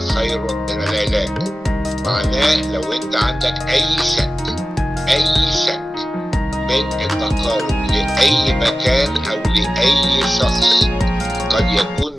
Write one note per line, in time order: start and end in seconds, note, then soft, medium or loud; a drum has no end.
0.00 0.12 F3 loud
0.00 0.12 G#3 medium
0.00 0.12 F4 loud
0.10 0.79 C2 loud
0.10 0.28 D#3 medium
0.10 1.27 A#5 loud
0.10 kick loud
0.10 closed hi-hat medium
0.29 0.47 D#3 medium
0.29 1.46 D#5 medium
0.29 closed hi-hat medium
0.49 0.67 D#3 medium
0.49 1.66 C5 medium
0.49 closed hi-hat medium
0.68 0.86 D#3 medium
0.68 closed hi-hat medium
0.78 0.94 G2 loud
0.88 1.64 D#3 medium
0.88 2.04 D#4 medium
0.88 clap loud
0.88 closed hi-hat soft
0.92 1.06 C2 loud
0.97 closed hi-hat medium
1.07 1.38 C2 loud
1.07 kick medium
1.07 closed hi-hat medium
1.27 2.24 D#4 medium
1.27 closed hi-hat medium
1.36 1.46 G3 loud
1.36 cross-stick loud
1.46 2.43 G3 medium
1.46 closed hi-hat medium
1.65 2.06 C2 loud
1.65 1.83 D#3 medium
1.65 2.82 A#5 loud
1.65 kick loud
1.65 closed hi-hat medium
1.85 2.03 D#3 medium
1.85 3.02 D#5 medium
1.85 closed hi-hat medium
1.85 open hi-hat medium
1.91 closed hi-hat medium
1.98 closed hi-hat medium
2.04 2.16 C3 loud
2.04 2.22 D#3 medium
2.04 3.21 C5 medium
2.04 closed hi-hat medium
2.14 2.23 C2 medium
2.24 2.80 C2 loud
2.24 2.42 D#3 medium
2.24 kick medium
2.24 closed hi-hat medium
2.43 3.20 D#3 medium
2.43 3.21 D#4 medium
2.43 clap loud
2.43 closed hi-hat medium
2.63 closed hi-hat medium
2.82 3.21 D#4 medium
2.82 closed hi-hat medium
2.92 cross-stick loud
3.02 3.21 G3 medium
3.02 closed hi-hat medium
3.21 4.15 F1 loud
3.21 3.39 D#3 medium
3.21 4.38 G#5 loud
3.21 kick loud
3.21 closed hi-hat medium
3.41 3.59 D#3 medium
3.41 4.58 F5 loud
3.41 closed hi-hat medium
3.60 3.78 D#3 medium
3.60 4.77 D#5 medium
3.60 closed hi-hat medium
3.80 3.98 D#3 medium
3.80 closed hi-hat medium
3.99 4.76 D#3 medium
3.99 5.16 F4 medium
3.99 clap loud
3.99 closed hi-hat soft
4.09 closed hi-hat medium
4.19 4.49 F1 loud
4.19 kick medium
4.19 closed hi-hat medium
4.38 5.36 D#4 medium
4.38 closed hi-hat medium
4.48 4.57 F2 loud
4.48 cross-stick loud
4.57 5.55 F3 medium
4.57 closed hi-hat medium
4.77 5.33 F1 loud
4.77 4.95 D#3 medium
4.77 5.94 G#5 loud
4.77 kick loud
4.77 closed hi-hat medium
4.96 5.15 D#3 medium
4.96 6.13 F5 medium
4.96 open hi-hat medium
5.16 5.34 D#3 medium
5.16 6.33 D#5 medium
5.16 closed hi-hat medium
5.26 closed hi-hat medium
5.35 5.54 F1 loud
5.35 5.54 D#3 loud
5.35 kick medium
5.35 cross-stick medium
5.35 closed hi-hat medium
5.55 6.32 D#3 medium
5.55 6.33 F4 loud
5.94 6.33 D#4 medium
6.14 6.33 F3 medium
6.33 7.03 C2 loud
6.33 9.42 C3 medium
6.33 6.51 D#3 medium
6.33 9.42 C4 medium
6.33 9.42 D#4 medium
6.33 9.42 A#4 medium
6.33 7.50 A#5 loud
6.33 kick loud
6.33 closed hi-hat medium
6.52 6.70 D#3 medium
6.52 7.69 D#5 medium
6.52 7.08 A#5 medium
6.52 closed hi-hat medium
6.72 6.90 D#3 medium
6.72 7.89 C5 medium
6.91 7.09 D#3 loud
6.91 closed hi-hat medium
7.01 7.17 G2 loud
7.11 7.87 D#3 medium
7.11 8.28 D#4 medium
7.11 7.30 G5 medium
7.11 clap loud
7.11 closed hi-hat medium
7.16 7.30 C2 loud
7.30 7.49 C2 loud
7.30 7.49 G#5 medium
7.30 kick medium
7.30 closed hi-hat soft
7.37 closed hi-hat medium
7.43 closed hi-hat medium
7.50 8.47 D#4 loud
7.50 7.68 A#5 medium
7.50 closed hi-hat medium
7.60 cross-stick loud
7.60 closed hi-hat medium
7.69 7.88 C2 loud
7.69 8.67 G3 medium
7.69 7.88 G#5 medium
7.69 kick loud
7.69 closed hi-hat medium
7.89 8.29 C2 loud
7.89 8.07 D#3 medium
7.89 8.44 G5 loud
7.89 9.06 A#5 loud
7.89 kick loud
7.89 closed hi-hat medium
8.08 8.26 D#3 medium
8.08 9.25 D#5 medium
8.08 closed hi-hat medium
8.08 open hi-hat medium
8.15 clap medium
8.15 closed hi-hat medium
8.21 closed hi-hat soft
8.28 8.39 C3 loud
8.28 8.46 D#3 medium
8.28 9.45 C5 medium
8.28 closed hi-hat medium
8.38 8.47 C2 loud
8.47 8.66 C2 loud
8.47 8.65 D#3 loud
8.47 8.66 F5 medium
8.47 kick medium
8.67 9.45 D#3 medium
8.67 9.45 D#4 medium
8.67 clap loud
8.67 closed hi-hat medium
8.86 9.07 A#1 loud
8.86 kick medium
8.86 closed hi-hat medium
9.06 9.24 D#2 loud
9.06 9.45 D#4 loud
9.06 closed hi-hat medium
9.15 cross-stick loud
9.25 9.45 G3 medium
9.25 9.44 D#5 medium
9.25 closed hi-hat medium
9.45 10.38 A#1 loud
9.45 9.63 F3 loud
9.45 12.03 A#3 medium
9.45 12.03 F4 medium
9.45 12.03 G#4 medium
9.45 12.03 C#5 medium
9.45 10.62 A#5 loud
9.45 kick loud
9.45 closed hi-hat medium
9.64 9.82 F3 medium
9.64 10.81 G#5 medium
9.64 10.19 A#5 medium
9.64 closed hi-hat medium
9.84 10.02 F3 medium
9.84 11.01 C#5 medium
10.03 10.21 F3 loud
10.03 closed hi-hat medium
10.22 10.99 F3 medium
10.22 11.40 G#4 medium
10.22 10.41 G5 loud
10.22 clap loud
10.22 closed hi-hat medium
10.42 10.61 A#1 loud
10.42 10.61 G#5 medium
10.42 kick medium
10.42 closed hi-hat soft
10.49 closed hi-hat medium
10.55 closed hi-hat medium
10.62 11.59 F4 loud
10.62 10.80 A#5 medium
10.62 closed hi-hat medium
10.71 cross-stick loud
10.71 closed hi-hat medium
10.81 11.00 A#1 loud
10.81 11.78 G#3 medium
10.81 11.00 G#5 medium
10.81 kick loud
10.81 closed hi-hat medium
11.00 11.57 A#1 loud
11.00 11.19 F3 loud
11.00 11.56 G5 loud
11.00 12.03 A#5 loud
11.00 kick loud
11.00 closed hi-hat medium
11.20 11.38 F3 medium
11.20 12.03 F5 medium
11.20 closed hi-hat medium
11.20 open hi-hat medium
11.25 closed hi-hat medium
11.30 closed hi-hat medium
11.35 closed hi-hat medium
11.39 11.57 F3 medium
11.39 12.03 C#5 medium
11.39 closed hi-hat medium
11.59 11.78 A#1 loud
11.59 11.77 F3 loud
11.59 11.77 F5 medium
11.59 kick medium
11.78 12.03 F3 medium
11.78 12.03 G#4 medium
11.78 clap loud
11.78 closed hi-hat medium
11.98 12.03 A#1 loud
11.98 kick medium
11.98 closed hi-hat medium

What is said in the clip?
خير من العلاج. معناه لو أنت عندك أي شك أي شك من التقارب لأي مكان أو لأي شخص قد يكون